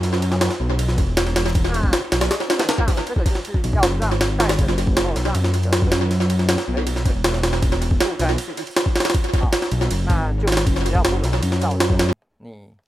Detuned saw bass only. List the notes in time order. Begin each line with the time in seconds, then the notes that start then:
Already playing: F#2
0.60 B1
0.98 E1
2.12 B1
3.64 B1
3.83 F#1
4.02 G#1
4.59 F#1
5.16 B1
5.35 F#2
6.68 B1
7.05 E1
8.20 B1
9.71 B1
9.91 F#1
10.10 G#1
10.67 F#1
11.24 B1
11.43 F#2